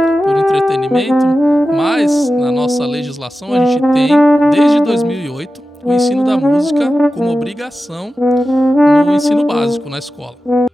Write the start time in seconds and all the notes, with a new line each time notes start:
Already playing: E4
0.22 G4
0.91 B3
1.08 C4
1.38 D4
1.66 E4
1.96 D4
2.25 B3
3.51 B3
3.80 C4
4.09 D4
4.38 D4
4.56 D4
4.86 A#3
5.85 B3
6.14 C4
6.42 D4
6.64 E4
6.72 D4
6.83 C4
6.91 D4
6.99 D4
7.18 A#3
8.18 B3
8.46 C4
8.75 D4
9.04 D4
9.22 D4
9.50 A#3
10.47 B3